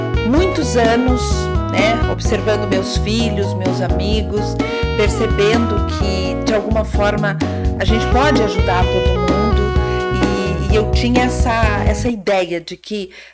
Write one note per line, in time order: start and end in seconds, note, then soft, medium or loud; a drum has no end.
0.00 0.10 A#2 medium
0.00 0.22 A#3 medium
0.00 0.22 C#4 medium
0.00 0.23 E4 medium
0.00 0.12 F#4 medium
0.00 0.23 G#4 medium
0.14 0.34 A1 medium
0.14 0.27 A#4 medium
0.14 kick medium
0.14 closed hi-hat medium
0.36 0.58 G#1 medium
0.36 0.53 G#3 medium
0.36 0.53 B3 medium
0.36 0.53 D#4 medium
0.36 0.53 F#4 medium
0.36 0.59 C#5 medium
0.36 kick medium
0.36 closed hi-hat medium
0.50 snare soft
0.57 0.77 G#3 medium
0.57 0.65 A#4 medium
0.57 closed hi-hat medium
0.61 0.92 D#2 medium
0.61 0.77 B3 medium
0.61 0.77 D#4 medium
0.61 0.77 F#4 medium
0.61 0.87 B4 medium
0.83 1.16 G#3 medium
0.83 0.99 B3 medium
0.83 1.16 B3 medium
0.83 1.16 D#4 medium
0.83 0.99 F#4 medium
0.83 1.16 F#4 medium
0.83 0.99 G#4 medium
0.83 1.08 A#4 medium
0.83 0.99 D#5 medium
0.83 finger snap medium
0.83 snare loud
0.83 closed hi-hat medium
1.08 1.18 B1 medium
1.08 1.34 G#4 medium
1.08 kick medium
1.08 closed hi-hat medium
1.20 1.30 C#2 medium
1.30 1.51 D#2 medium
1.30 1.63 G#3 medium
1.30 1.63 B3 medium
1.30 1.63 D#4 medium
1.30 1.57 F#4 medium
1.30 1.63 G#4 medium
1.30 kick medium
1.30 closed hi-hat medium
1.55 1.75 G#2 medium
1.55 1.81 E4 medium
1.55 kick medium
1.55 closed hi-hat medium
1.77 1.98 A#1 medium
1.77 2.10 G#3 medium
1.77 1.93 B3 medium
1.77 2.10 B3 medium
1.77 2.11 D#4 medium
1.77 2.02 D#4 medium
1.77 1.93 F#4 medium
1.77 2.11 F#4 medium
1.77 1.93 G#4 medium
1.77 1.94 D#5 medium
1.77 finger snap medium
1.77 snare medium
1.77 closed hi-hat medium
2.02 2.22 A1 medium
2.02 2.13 F#4 medium
2.02 kick medium
2.02 closed hi-hat medium
2.25 2.81 G#1 medium
2.25 2.41 G#3 medium
2.25 2.41 B3 medium
2.25 2.41 D#4 medium
2.25 2.41 F#4 medium
2.25 3.16 F#4 medium
2.25 kick medium
2.25 closed hi-hat medium
2.38 snare soft
2.48 2.64 G#3 medium
2.48 2.64 B3 medium
2.48 2.64 D#4 medium
2.48 2.65 F#4 medium
2.48 closed hi-hat medium
2.71 3.04 G#3 medium
2.71 2.86 B3 medium
2.71 3.04 B3 medium
2.71 3.04 D#4 medium
2.71 2.87 F#4 medium
2.71 3.04 F#4 medium
2.71 2.87 G#4 medium
2.71 2.87 D#5 medium
2.71 finger snap medium
2.71 snare loud
2.71 closed hi-hat medium
2.96 3.06 D#2 medium
2.96 kick medium
2.96 closed hi-hat medium
3.08 3.18 B1 medium
3.19 3.43 D#2 medium
3.19 3.51 G#3 medium
3.19 3.51 B3 medium
3.19 3.51 D#4 medium
3.19 3.43 F#4 medium
3.19 closed hi-hat medium
3.42 3.63 G#2 loud
3.42 3.66 B4 medium
3.42 3.65 A#5 medium
3.42 closed hi-hat medium
3.65 3.81 B3 medium
3.65 3.89 F#4 medium
3.65 3.81 F#4 medium
3.65 3.81 G#4 medium
3.65 3.82 D#5 medium
3.65 3.88 G#5 medium
3.65 finger snap medium
3.65 snare medium
3.65 closed hi-hat medium
3.89 4.30 D#2 medium
3.89 4.27 A#3 medium
3.89 4.27 C#4 medium
3.89 4.28 D#4 medium
3.89 4.27 F#4 medium
3.89 4.11 D#5 medium
3.89 kick medium
3.89 closed hi-hat medium
4.13 kick medium
4.13 closed hi-hat medium
4.36 4.67 A#1 medium
4.36 4.52 A#3 medium
4.36 4.53 C#4 medium
4.36 4.53 D#4 medium
4.36 4.53 G#4 medium
4.36 closed hi-hat medium
4.59 4.92 A#3 medium
4.59 4.74 C#4 medium
4.59 4.92 C#4 medium
4.59 4.92 D#4 medium
4.59 4.75 F#4 medium
4.59 4.92 F#4 medium
4.59 5.09 A#4 loud
4.59 4.75 A#4 medium
4.59 4.75 D#5 medium
4.59 finger snap medium
4.59 snare loud
4.59 closed hi-hat medium
4.71 snare soft
4.71 closed hi-hat soft
4.83 4.93 D#2 medium
4.83 kick medium
4.83 closed hi-hat medium
4.95 5.05 B1 medium
5.06 5.32 A#1 medium
5.06 5.39 A#3 medium
5.06 5.39 C#4 medium
5.06 5.39 D#4 medium
5.06 5.56 F#4 medium
5.06 5.39 F#4 medium
5.06 kick medium
5.06 closed hi-hat loud
5.18 closed hi-hat soft
5.30 5.51 D#3 medium
5.30 kick medium
5.30 closed hi-hat medium
5.53 5.73 F2 medium
5.53 5.86 A#3 medium
5.53 5.68 C#4 medium
5.53 5.86 C#4 medium
5.53 5.90 E4 medium
5.53 5.69 F#4 medium
5.53 5.86 F#4 medium
5.53 5.69 A#4 loud
5.53 5.86 D#5 medium
5.53 5.69 D#5 loud
5.53 finger snap medium
5.53 snare medium
5.53 closed hi-hat medium
5.77 5.97 E2 medium
5.77 kick medium
5.77 closed hi-hat medium
5.90 6.03 D#4 medium
6.00 6.21 D#2 medium
6.00 6.16 A#3 medium
6.00 6.16 C#4 medium
6.00 6.72 C#4 medium
6.00 6.17 D#4 medium
6.00 6.17 F#4 loud
6.00 kick medium
6.00 closed hi-hat medium
6.23 6.54 A#1 medium
6.23 6.40 A#3 medium
6.23 6.40 C#4 medium
6.23 6.40 D#4 medium
6.23 6.41 F#4 medium
6.23 closed hi-hat medium
6.47 6.79 A#3 medium
6.47 6.62 C#4 medium
6.47 6.79 C#4 medium
6.47 6.80 D#4 medium
6.47 6.80 F#4 medium
6.47 6.63 F#4 medium
6.47 6.63 A#4 medium
6.47 6.63 D#5 medium
6.47 finger snap medium
6.47 snare loud
6.47 closed hi-hat medium
6.59 closed hi-hat soft
6.71 6.81 D#2 medium
6.71 kick medium
6.71 closed hi-hat medium
6.82 6.92 B1 medium
6.93 7.15 A#1 medium
6.93 7.26 A#3 medium
6.93 7.26 C#4 medium
6.93 7.26 D#4 medium
6.93 7.27 F#4 medium
6.93 kick medium
6.93 closed hi-hat loud
7.17 7.38 D#3 medium
7.17 closed hi-hat medium
7.40 7.71 F#2 medium
7.40 7.73 A#3 medium
7.40 7.56 C#4 medium
7.40 7.73 C#4 medium
7.40 7.74 D#4 medium
7.40 7.56 F#4 medium
7.40 7.74 F#4 medium
7.40 7.57 A#4 medium
7.40 7.57 D#5 medium
7.40 finger snap medium
7.40 snare medium
7.40 closed hi-hat medium
7.65 kick medium
7.65 closed hi-hat medium
7.76 7.86 F#1 medium
7.88 8.09 B1 loud
7.88 8.20 F#3 medium
7.88 8.21 B3 medium
7.88 8.21 D#4 medium
7.88 8.21 F#4 medium
7.88 8.13 F#4 medium
7.88 kick medium
7.88 crash medium
8.01 snare soft
8.12 8.53 G#4 loud
8.12 kick medium
8.12 closed hi-hat medium
8.23 8.44 B1 loud
8.34 8.67 F#3 medium
8.34 8.67 B3 medium
8.34 8.49 D#4 medium
8.34 8.68 D#4 medium
8.34 8.50 F#4 medium
8.34 8.68 G#4 medium
8.34 8.50 B4 medium
8.34 8.50 D#5 medium
8.34 finger snap loud
8.34 snare loud
8.34 closed hi-hat medium
8.55 8.60 A4 medium
8.55 8.81 A#4 loud
8.59 8.69 G#1 medium
8.59 kick loud
8.59 closed hi-hat medium
8.70 9.01 A#1 medium
8.82 9.14 F#3 medium
8.82 9.14 B3 medium
8.82 9.14 D#4 medium
8.82 9.14 F#4 medium
8.82 9.18 B4 loud
8.82 kick loud
8.82 closed hi-hat loud
9.05 9.26 B1 medium
9.05 kick loud
9.05 closed hi-hat medium
9.16 9.52 G#4 loud
9.28 9.49 C#2 loud
9.28 9.61 F#3 medium
9.28 9.61 B3 medium
9.28 9.43 D#4 medium
9.28 9.61 D#4 medium
9.28 9.44 F#4 medium
9.28 9.61 F#4 medium
9.28 9.44 B4 loud
9.28 9.44 D#5 loud
9.28 finger snap medium
9.28 snare loud
9.28 closed hi-hat medium
9.51 9.73 C2 medium
9.51 10.92 F#4 medium
9.51 kick medium
9.51 open hi-hat medium
9.75 9.96 B1 loud
9.75 10.07 F#3 medium
9.75 10.07 B3 medium
9.75 10.08 D#4 medium
9.75 10.08 G#4 medium
9.75 kick loud
9.75 closed hi-hat medium
10.00 closed hi-hat medium
10.11 10.31 B1 loud
10.20 10.53 F#3 medium
10.20 10.54 B3 medium
10.20 10.54 D#4 medium
10.20 10.37 D#4 medium
10.20 10.37 F#4 medium
10.20 10.54 G#4 loud
10.20 10.38 B4 medium
10.20 10.38 D#5 medium
10.20 finger snap loud
10.20 snare loud
10.20 closed hi-hat loud
10.36 snare soft
10.45 10.56 D#2 medium
10.45 closed hi-hat medium
10.57 10.68 C#2 medium
10.69 10.90 B1 loud
10.69 11.01 F#3 medium
10.69 11.01 B3 medium
10.69 11.02 D#4 medium
10.69 11.02 F#4 medium
10.69 kick loud
10.69 closed hi-hat loud
10.93 11.40 B1 medium
10.93 kick loud
10.93 closed hi-hat medium
11.15 11.48 F#3 medium
11.15 11.48 B3 medium
11.15 11.31 D#4 loud
11.15 11.48 D#4 medium
11.15 11.31 F#4 medium
11.15 11.49 F#4 loud
11.15 11.31 B4 medium
11.15 11.31 D#5 loud
11.15 11.38 B5 medium
11.15 finger snap loud
11.15 snare loud
11.15 closed hi-hat medium
11.40 11.60 A1 loud
11.40 11.62 D#5 medium
11.40 kick medium
11.40 open hi-hat medium
11.63 11.83 G#1 loud
11.63 11.95 G#3 medium
11.63 11.95 B3 medium
11.63 11.95 D#4 medium
11.63 11.95 G#4 loud
11.63 kick medium
11.63 closed hi-hat medium
11.76 snare soft
11.86 kick medium
11.86 closed hi-hat medium
11.98 12.08 G#1 loud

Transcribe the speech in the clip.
muitos anos, né, observando meus filhos, meus amigos, percebendo que de alguma forma a gente pode ajudar todo mundo e, e eu tinha essa, essa ideia de que